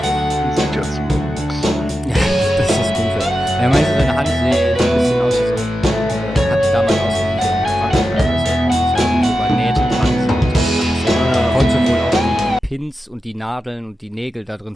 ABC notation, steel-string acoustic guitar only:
X:1
M:4/4
L:1/8
Q:1/4=114
K:E
V:1 name="Steel-string acoustic guitar"
[=D,F,A,=DF] [A,DF] [F,A,DF] [A,DF] [D,F,A,DF] [A,DF] [F,A,DF] [A,DF] | [F,,C,F,A,CF] [F,A,CF] [F,,C,F,A,CF] [F,A,CF] [F,A,CF] [F,A,CF] [F,,C,F,A,CF] [E,B,EF] | [E,,B,,E,B,EF] [E,B,EF] [E,,B,,E,B,EF] [E,B,EF] [E,A,CA] [A,CA] [A,,E,A,CA] [A,CA] | [F,,C,F,A,CF] [F,A,CF] [F,,C,F,A,CF] [F,A,CF] [F,A,CF] [F,A,CF] [F,,C,F,A,CF] [E,B,EF] |
[E,,B,,E,B,EF] [E,B,EF] [E,,B,,E,B,EF] [E,B,EF] [F,B,DF] [B,DF] [B,,F,B,DF] [B,DF] | [E,,B,,E,G,B,G] [E,G,B,G] [E,G,B,G] [E,G,B,G] [E,,B,,E,G,B,G] [E,G,B,G] [E,G,B,G] [E,G,B,G] |]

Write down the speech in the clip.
Man sieht ja zum Glück nichts. Ja, das ist das Gute. Er meinte, seine Hand sähe so ein bisschen aus wie so ein, äh, hat damals ausgesehen so wie Frankenstein, weißt du? Kennst du das ja, wenn da so überall Nähte dran sind und 18. Ah, ja. Man konnte wohl auch die, die Pins und die Nadeln und die Nägel da drin